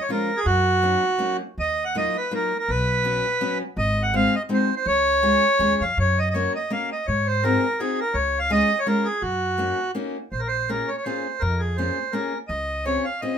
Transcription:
0.01 C#5
0.09 F3 G#3 C#4 F4 A#4
0.37 G#4
0.46 F#2 F#4
0.82 F#3 A#3 C#4 D#4
1.18 F#3 A#3 C#4 D#4
1.58 D#2 D#5
1.85 F#5
1.95 F#3 A#3 D#4 F4 D#5
2.17 B4
2.31 F#3 A#3 D#4 F4 A#4
2.59 A#4
2.68 B1 B4
3.04 F#3 B3 C#4 F#4
3.41 F#3 B3 C#4 F#4
3.77 G#1 D#5
4.03 F#5
4.14 G#3 C4 D#4 F#4 F5
4.36 D#5
4.49 G#3 C4 D#4 F#4
4.54 C5
4.76 C5
4.86 C#2 C#5
5.23 G#3 C#4 F4 G#4
5.59 D#2 G#3 C#4 F4 G#4
5.80 F2 F5
5.97 F#2 C#5
6.19 D#5
6.30 C#5 D#5
6.34 A#3 C#4 F#4 A#4
6.56 D#5
6.70 A#3 C#4 F#4 A#4 F5
6.92 D#5
7.07 G#2 C#5
7.27 C5
7.43 C4 D#4 F#4 G#4 A#4
7.80 C4 D#4 F#4 G#4
8.00 A#4
8.14 C#2 C#5
8.39 F5
8.50 G#3 C#4 F4 G#4 D#5
8.79 C#5
8.86 G#3 C#4 F4 G#4 A#4
9.05 G#4
9.22 F#2 F#4
9.58 A#3 C#4 D#4 F#4
9.95 A#3 C#4 D#4 F#4
10.32 A#1 C5
10.39 A#4
10.48 C5
10.69 A#3 C#4 F4 G#4 A#4
10.88 C#5
10.98 C#5
11.04 A#3 C#4 F4 G#4 C5
11.40 F2 A#4
11.59 G#4
11.77 A#3 C#4 F4 G#4 C5
12.12 A#3 C#4 F4 G#4 A#4
12.48 C#2 D#5
12.85 C4 C#4 F4 G#4 C#5
13.05 F5
13.21 C4 C#4 F4 G#4 D#5

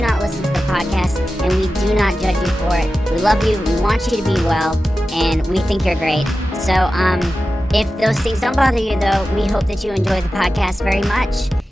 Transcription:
Already playing: C#3 E3 G#3
0.08 C#2 E3 G#3 C#4 D#4 E4 G#4 E5, kick, closed hi-hat, shaker
0.20 closed hi-hat, shaker
0.32 open hi-hat, shaker
0.44 C#3 E3 G#3 C#4 E4 G#4 C#5, closed hi-hat, shaker
0.56 C#3, kick, snare, clap, closed hi-hat, shaker
0.68 E3 G#3 C#4 E4 A#4, closed hi-hat, shaker
0.80 open hi-hat, shaker
0.92 C#2, closed hi-hat, shaker
1.03 E3 G#3 C#4 E4 G#4, kick, closed hi-hat, shaker
1.16 C#2 B4, closed hi-hat, shaker
1.28 open hi-hat, shaker
1.39 B1 E3 G#3 C#4 E4 G#4 C#5, closed hi-hat, shaker
1.51 C#2, kick, snare, clap, closed hi-hat, shaker
1.63 closed hi-hat, shaker
1.75 G#1 B2 G#3 A#3 B3 D#4 G#4 A#4, open hi-hat, shaker
1.87 closed hi-hat, shaker
1.99 D#5, kick, closed hi-hat, shaker
2.11 closed hi-hat, shaker
2.23 G#1, open hi-hat, shaker
2.34 G#3 A#3 B3 D#4 G#4 C#5, closed hi-hat, shaker
2.47 G#1, kick, snare, clap, closed hi-hat, shaker
2.58 G#3 A#3 B3 D#4 B4, closed hi-hat, shaker
2.70 F#1, open hi-hat, shaker
2.82 closed hi-hat, shaker
2.94 G#3 A#3 B3 D#4 G#4, kick, closed hi-hat, shaker
3.06 F#1 B4, closed hi-hat, shaker
3.18 open hi-hat, shaker
3.30 G#1 G#3 A#3 B3 D#4 G#4 C#5, closed hi-hat, shaker
3.42 G#2, kick, snare, clap, closed hi-hat, shaker
3.54 closed hi-hat, shaker
3.65 G#1 G#3 A#3 B3 D#4 G#4, open hi-hat, shaker
3.77 F#1, closed hi-hat, shaker
3.89 G#1 G#3 A#3 B3 D#4 G#4 B4, kick, closed hi-hat, shaker
4.02 closed hi-hat, shaker
4.13 open hi-hat, shaker
4.25 G#2 G#3 A#3 B3 D#4 G#4 A#4, closed hi-hat, shaker
4.37 G#2, kick, snare, clap, closed hi-hat, shaker
4.49 G#3 A#3 B3 D#4 G#4, closed hi-hat, shaker
4.61 open hi-hat, shaker
4.73 D#2, closed hi-hat, shaker
4.84 G#3 A#3 B3 D#4 G#4, kick, closed hi-hat, shaker
4.97 G#1 G#4, closed hi-hat, shaker
5.09 open hi-hat, shaker
5.20 G#1 G#3 A#3 B3 D#4 G#4 A#4, closed hi-hat, shaker
5.32 F#1, kick, closed hi-hat, high tom, shaker
5.44 closed hi-hat, shaker
5.56 B1 G#3 A#3 B3 D#4 G#4, mid tom, open hi-hat, shaker
5.68 closed hi-hat, floor tom, shaker
5.80 C#2 G#3 C#4 E4 G#4, kick, downlifter
6.16 C#3
6.27 kick, snare, clap
6.40 C#2
6.51 G#3 C#4 E4 G#4
6.63 C#2
6.75 C#2, kick
6.99 E2 G#3 C#4 E4 G#4
7.11 G#3 C#4 E4 G#4
7.23 kick, snare, clap
7.35 C#2 G#3 C#4 E4 G#4
7.47 A#1
7.59 B1
7.70 C#2 G#3 C#4 E4 G#4, kick
7.82 closed hi-hat
8.06 C#3, closed hi-hat
8.18 kick, snare, clap
8.30 C#2, closed hi-hat
8.42 G#3 C#4 E4 G#4
8.54 C#2, closed hi-hat
8.66 kick
8.78 closed hi-hat
8.89 B1 G#3 C#4 E4 G#4
9.01 G#3 C#4 E4 G#4, closed hi-hat
9.13 kick, snare, clap
9.25 C#2 G#3 C#4 E4 G#4, closed hi-hat
9.37 G#1 A#3 B3 D#4 G#4
9.49 F#1, closed hi-hat
9.61 G#1, kick
9.73 closed hi-hat
9.97 G#2, closed hi-hat
10.08 kick, snare, clap
10.21 G#1, closed hi-hat
10.32 A#3 B3 D#4 G#4
10.44 G#1, closed hi-hat
10.56 G#1, kick
10.68 closed hi-hat
10.79 A#1 A#3 B3 D#4 A#4
10.91 A#3 B3 D#4 G#4, closed hi-hat
11.04 kick, snare, clap
11.15 G#1 A#3 B3 D#4 G#4, closed hi-hat
11.28 E1
11.39 F#1, closed hi-hat
11.51 G#1 A#3 B3 D#4 G#4, kick

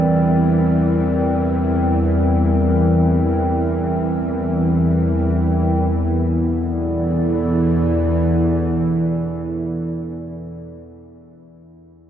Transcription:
Already playing: E2 E3 G3 C4 E4 A#4 D5 E5 G5
5.91 E2 E3 B3
6.07 E4
6.24 A4
6.43 D5

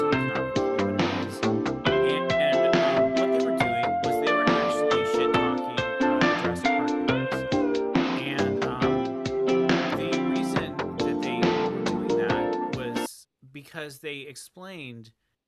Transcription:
Already playing: C4 D4 F4 A4 C5 A5
0.12 C3 C5, kick, closed hi-hat, cabasa
0.35 C2, closed hi-hat
0.55 A#3 D4 E4 G4, kick, closed hi-hat, cabasa
0.78 G2, muted clean electric guitar stroke, closed hi-hat, cabasa
0.99 C4 D4 E4 A#4, snare, closed hi-hat, cabasa
1.23 closed hi-hat
1.42 A2 A#3 D4 E4 G4, muted clean electric guitar stroke, closed hi-hat, cabasa
1.66 C2, closed hi-hat, cabasa
1.85 D2 F3 C4 E4 F4 G4 C5 E5, kick, closed hi-hat, cabasa
2.09 closed hi-hat
2.29 E5, muted clean electric guitar stroke, kick, closed hi-hat, cabasa
2.52 F3 C4 E4 F4 G4 A4 E5, closed hi-hat, cabasa
2.73 snare, closed hi-hat, cabasa
2.97 A1, closed hi-hat
3.16 C4 E4 F4 G4, closed hi-hat, cabasa
3.40 closed hi-hat, cabasa
3.60 G1 F5, kick, closed hi-hat, cabasa
3.83 F1, closed hi-hat
4.03 G1 A#3 D4 F4 A4, kick, closed hi-hat, cabasa
4.26 F1 D5, muted clean electric guitar stroke, closed hi-hat, cabasa
4.46 F1 A#3 F4 G4 A4, snare, closed hi-hat, cabasa
4.71 closed hi-hat
4.90 G1 A4, muted clean electric guitar stroke, closed hi-hat, cabasa
5.13 A#3 D4 F4 A#4, closed hi-hat, cabasa
5.34 A#1 C4 D4 F4 A4 A#4 A5, kick, closed hi-hat, cabasa
5.58 closed hi-hat
5.77 C5, muted clean electric guitar stroke, kick, closed hi-hat, cabasa
5.99 C4 D4 F4 A4 C5 A5, closed hi-hat, cabasa
6.21 D5, snare, closed hi-hat, cabasa
6.44 F2, closed hi-hat
6.64 C4 D4 A4 A#4 F5, closed hi-hat, cabasa
6.88 closed hi-hat, cabasa
7.08 C3 C5, kick, closed hi-hat, cabasa
7.31 C2, closed hi-hat
7.51 A#3 D4 E4 G4, kick, closed hi-hat, cabasa
7.68 A#4
7.74 muted clean electric guitar stroke, closed hi-hat, cabasa
7.94 C4 D4 E4 C5, snare, closed hi-hat, cabasa
8.18 closed hi-hat
8.38 G2 A#3 D4 E4 G4, muted clean electric guitar stroke, closed hi-hat, cabasa
8.62 C2, closed hi-hat, cabasa
8.81 D2 D3 F3 C4 E4 F4 G4 E5, kick, closed hi-hat, cabasa
9.05 closed hi-hat
9.25 muted clean electric guitar stroke, kick, closed hi-hat, cabasa
9.47 F3 C4 E4 F4 G4 E5, closed hi-hat, cabasa
9.69 snare, closed hi-hat, cabasa
9.92 A1, closed hi-hat
10.12 C4 E4 F4 G4, closed hi-hat, cabasa
10.36 closed hi-hat, cabasa
10.56 G1 G3 A#3 A4, kick, closed hi-hat, cabasa
10.79 F1, closed hi-hat
10.98 G1 A#3 D4 F4 A4, kick, closed hi-hat, cabasa
11.22 F1, muted clean electric guitar stroke, closed hi-hat, cabasa
11.42 F1 A#3 F4 G4 A4, snare, closed hi-hat, cabasa
11.66 closed hi-hat
11.86 G1, muted clean electric guitar stroke, closed hi-hat, cabasa
12.08 A#3 D4 F4 A#4, closed hi-hat, cabasa
12.29 A#1 A#3 C4 D4 F4 A4 A#4 A5, kick, closed hi-hat, cabasa
12.53 closed hi-hat
12.72 muted clean electric guitar stroke, kick, closed hi-hat, cabasa
12.95 C4 D4 F4 A4 A#4 A5, closed hi-hat, cabasa

